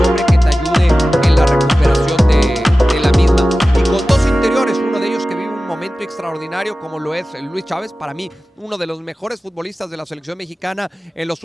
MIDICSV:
0, 0, Header, 1, 4, 480
1, 0, Start_track
1, 0, Key_signature, -6, "minor"
1, 0, Tempo, 476190
1, 284, Time_signature, 4, 2, 24, 8
1, 9116, End_track
2, 0, Start_track
2, 0, Title_t, "Violin section"
2, 0, Program_c, 0, 48
2, 0, Note_on_c, 0, 65, 83
2, 0, Note_on_c, 0, 77, 83
2, 4135, Note_off_c, 0, 65, 0
2, 4135, Note_off_c, 0, 77, 0
2, 9116, End_track
3, 0, Start_track
3, 0, Title_t, "Grand piano"
3, 0, Program_c, 1, 0
3, 900, Note_on_c, 1, 70, 94
3, 901, Note_on_c, 1, 51, 88
3, 901, Note_on_c, 1, 58, 80
3, 901, Note_on_c, 1, 61, 79
3, 901, Note_on_c, 1, 63, 78
3, 901, Note_on_c, 1, 66, 76
3, 1039, Note_off_c, 1, 51, 0
3, 1039, Note_off_c, 1, 58, 0
3, 1039, Note_off_c, 1, 61, 0
3, 1039, Note_off_c, 1, 63, 0
3, 1039, Note_off_c, 1, 66, 0
3, 1039, Note_off_c, 1, 70, 0
3, 1141, Note_on_c, 1, 49, 77
3, 1141, Note_on_c, 1, 59, 71
3, 1141, Note_on_c, 1, 61, 72
3, 1141, Note_on_c, 1, 65, 72
3, 1141, Note_on_c, 1, 68, 72
3, 1141, Note_on_c, 1, 71, 84
3, 1340, Note_off_c, 1, 49, 0
3, 1340, Note_off_c, 1, 59, 0
3, 1340, Note_off_c, 1, 61, 0
3, 1340, Note_off_c, 1, 65, 0
3, 1340, Note_off_c, 1, 68, 0
3, 1340, Note_off_c, 1, 71, 0
3, 1380, Note_on_c, 1, 49, 77
3, 1380, Note_on_c, 1, 59, 73
3, 1380, Note_on_c, 1, 61, 72
3, 1380, Note_on_c, 1, 65, 72
3, 1380, Note_on_c, 1, 68, 73
3, 1380, Note_on_c, 1, 71, 89
3, 1621, Note_off_c, 1, 49, 0
3, 1621, Note_off_c, 1, 59, 0
3, 1621, Note_off_c, 1, 61, 0
3, 1621, Note_off_c, 1, 65, 0
3, 1621, Note_off_c, 1, 68, 0
3, 1621, Note_off_c, 1, 71, 0
3, 1861, Note_on_c, 1, 49, 87
3, 1861, Note_on_c, 1, 59, 77
3, 1861, Note_on_c, 1, 61, 78
3, 1861, Note_on_c, 1, 65, 80
3, 1861, Note_on_c, 1, 68, 77
3, 1861, Note_on_c, 1, 70, 97
3, 1999, Note_off_c, 1, 49, 0
3, 1999, Note_off_c, 1, 59, 0
3, 1999, Note_off_c, 1, 61, 0
3, 1999, Note_off_c, 1, 65, 0
3, 1999, Note_off_c, 1, 68, 0
3, 1999, Note_off_c, 1, 70, 0
3, 2205, Note_on_c, 1, 44, 83
3, 2205, Note_on_c, 1, 59, 75
3, 2205, Note_on_c, 1, 63, 74
3, 2205, Note_on_c, 1, 66, 75
3, 2205, Note_on_c, 1, 68, 75
3, 2205, Note_on_c, 1, 71, 91
3, 2445, Note_off_c, 1, 44, 0
3, 2445, Note_off_c, 1, 59, 0
3, 2445, Note_off_c, 1, 63, 0
3, 2445, Note_off_c, 1, 66, 0
3, 2445, Note_off_c, 1, 68, 0
3, 2445, Note_off_c, 1, 71, 0
3, 2821, Note_on_c, 1, 59, 85
3, 2821, Note_on_c, 1, 63, 77
3, 2821, Note_on_c, 1, 66, 78
3, 2821, Note_on_c, 1, 68, 78
3, 2821, Note_on_c, 1, 71, 95
3, 2912, Note_off_c, 1, 59, 0
3, 2912, Note_off_c, 1, 63, 0
3, 2912, Note_off_c, 1, 66, 0
3, 2912, Note_off_c, 1, 68, 0
3, 2912, Note_off_c, 1, 71, 0
3, 3060, Note_on_c, 1, 54, 75
3, 3061, Note_on_c, 1, 61, 68
3, 3061, Note_on_c, 1, 65, 68
3, 3061, Note_on_c, 1, 66, 69
3, 3061, Note_on_c, 1, 68, 68
3, 3061, Note_on_c, 1, 70, 83
3, 3259, Note_off_c, 1, 54, 0
3, 3259, Note_off_c, 1, 65, 0
3, 3260, Note_off_c, 1, 61, 0
3, 3260, Note_off_c, 1, 66, 0
3, 3260, Note_off_c, 1, 68, 0
3, 3260, Note_off_c, 1, 70, 0
3, 3301, Note_on_c, 1, 54, 78
3, 3301, Note_on_c, 1, 61, 69
3, 3301, Note_on_c, 1, 65, 70
3, 3301, Note_on_c, 1, 66, 73
3, 3301, Note_on_c, 1, 68, 71
3, 3301, Note_on_c, 1, 70, 85
3, 3541, Note_off_c, 1, 54, 0
3, 3541, Note_off_c, 1, 61, 0
3, 3541, Note_off_c, 1, 65, 0
3, 3541, Note_off_c, 1, 66, 0
3, 3541, Note_off_c, 1, 68, 0
3, 3541, Note_off_c, 1, 70, 0
3, 3781, Note_on_c, 1, 54, 86
3, 3781, Note_on_c, 1, 61, 78
3, 3781, Note_on_c, 1, 65, 75
3, 3781, Note_on_c, 1, 66, 78
3, 3781, Note_on_c, 1, 68, 76
3, 3781, Note_on_c, 1, 70, 91
3, 3919, Note_off_c, 1, 54, 0
3, 3919, Note_off_c, 1, 61, 0
3, 3919, Note_off_c, 1, 65, 0
3, 3919, Note_off_c, 1, 66, 0
3, 3919, Note_off_c, 1, 68, 0
3, 3919, Note_off_c, 1, 70, 0
3, 4124, Note_on_c, 1, 58, 77
3, 4124, Note_on_c, 1, 61, 73
3, 4124, Note_on_c, 1, 63, 72
3, 4124, Note_on_c, 1, 66, 69
3, 4124, Note_on_c, 1, 70, 84
3, 8325, Note_off_c, 1, 58, 0
3, 8325, Note_off_c, 1, 61, 0
3, 8325, Note_off_c, 1, 63, 0
3, 8325, Note_off_c, 1, 66, 0
3, 8325, Note_off_c, 1, 70, 0
3, 9116, End_track
4, 0, Start_track
4, 0, Title_t, "Drums"
4, 44, Note_on_c, 9, 42, 69
4, 145, Note_off_c, 9, 42, 0
4, 180, Note_on_c, 9, 42, 47
4, 281, Note_off_c, 9, 42, 0
4, 284, Note_on_c, 9, 36, 107
4, 284, Note_on_c, 9, 42, 74
4, 385, Note_off_c, 9, 36, 0
4, 385, Note_off_c, 9, 42, 0
4, 420, Note_on_c, 9, 42, 36
4, 521, Note_off_c, 9, 42, 0
4, 524, Note_on_c, 9, 42, 75
4, 625, Note_off_c, 9, 42, 0
4, 660, Note_on_c, 9, 42, 47
4, 760, Note_on_c, 9, 39, 104
4, 761, Note_off_c, 9, 42, 0
4, 764, Note_on_c, 9, 36, 100
4, 764, Note_on_c, 9, 42, 72
4, 861, Note_off_c, 9, 39, 0
4, 865, Note_off_c, 9, 36, 0
4, 865, Note_off_c, 9, 42, 0
4, 901, Note_on_c, 9, 42, 35
4, 1001, Note_off_c, 9, 42, 0
4, 1004, Note_on_c, 9, 42, 77
4, 1105, Note_off_c, 9, 42, 0
4, 1140, Note_on_c, 9, 42, 52
4, 1241, Note_off_c, 9, 42, 0
4, 1244, Note_on_c, 9, 36, 102
4, 1244, Note_on_c, 9, 42, 76
4, 1345, Note_off_c, 9, 36, 0
4, 1345, Note_off_c, 9, 42, 0
4, 1380, Note_on_c, 9, 42, 34
4, 1481, Note_off_c, 9, 42, 0
4, 1484, Note_on_c, 9, 42, 71
4, 1585, Note_off_c, 9, 42, 0
4, 1620, Note_on_c, 9, 42, 49
4, 1720, Note_on_c, 9, 39, 104
4, 1721, Note_off_c, 9, 42, 0
4, 1724, Note_on_c, 9, 36, 97
4, 1724, Note_on_c, 9, 42, 77
4, 1821, Note_off_c, 9, 39, 0
4, 1825, Note_off_c, 9, 36, 0
4, 1825, Note_off_c, 9, 42, 0
4, 1860, Note_on_c, 9, 42, 36
4, 1961, Note_off_c, 9, 42, 0
4, 1965, Note_on_c, 9, 42, 73
4, 2065, Note_off_c, 9, 42, 0
4, 2101, Note_on_c, 9, 42, 50
4, 2201, Note_off_c, 9, 42, 0
4, 2204, Note_on_c, 9, 36, 108
4, 2204, Note_on_c, 9, 42, 76
4, 2305, Note_off_c, 9, 36, 0
4, 2305, Note_off_c, 9, 42, 0
4, 2341, Note_on_c, 9, 42, 36
4, 2442, Note_off_c, 9, 42, 0
4, 2444, Note_on_c, 9, 42, 81
4, 2545, Note_off_c, 9, 42, 0
4, 2580, Note_on_c, 9, 42, 49
4, 2681, Note_off_c, 9, 42, 0
4, 2681, Note_on_c, 9, 39, 108
4, 2684, Note_on_c, 9, 36, 103
4, 2684, Note_on_c, 9, 42, 75
4, 2781, Note_off_c, 9, 39, 0
4, 2785, Note_off_c, 9, 36, 0
4, 2785, Note_off_c, 9, 42, 0
4, 2821, Note_on_c, 9, 42, 36
4, 2920, Note_on_c, 9, 39, 56
4, 2921, Note_off_c, 9, 42, 0
4, 2924, Note_on_c, 9, 42, 76
4, 3021, Note_off_c, 9, 39, 0
4, 3025, Note_off_c, 9, 42, 0
4, 3060, Note_on_c, 9, 36, 52
4, 3061, Note_on_c, 9, 42, 52
4, 3161, Note_off_c, 9, 36, 0
4, 3161, Note_off_c, 9, 42, 0
4, 3164, Note_on_c, 9, 36, 103
4, 3164, Note_on_c, 9, 42, 71
4, 3265, Note_off_c, 9, 36, 0
4, 3265, Note_off_c, 9, 42, 0
4, 3300, Note_on_c, 9, 42, 35
4, 3401, Note_off_c, 9, 42, 0
4, 3404, Note_on_c, 9, 42, 75
4, 3505, Note_off_c, 9, 42, 0
4, 3540, Note_on_c, 9, 42, 49
4, 3640, Note_on_c, 9, 39, 112
4, 3641, Note_off_c, 9, 42, 0
4, 3644, Note_on_c, 9, 36, 103
4, 3644, Note_on_c, 9, 42, 74
4, 3741, Note_off_c, 9, 39, 0
4, 3745, Note_off_c, 9, 36, 0
4, 3745, Note_off_c, 9, 42, 0
4, 3780, Note_on_c, 9, 42, 35
4, 3881, Note_off_c, 9, 42, 0
4, 3884, Note_on_c, 9, 42, 74
4, 3985, Note_off_c, 9, 42, 0
4, 4020, Note_on_c, 9, 42, 47
4, 4121, Note_off_c, 9, 42, 0
4, 4124, Note_on_c, 9, 36, 97
4, 4124, Note_on_c, 9, 43, 97
4, 4124, Note_on_c, 9, 46, 84
4, 4224, Note_off_c, 9, 43, 0
4, 4224, Note_off_c, 9, 46, 0
4, 4225, Note_off_c, 9, 36, 0
4, 9116, End_track
0, 0, End_of_file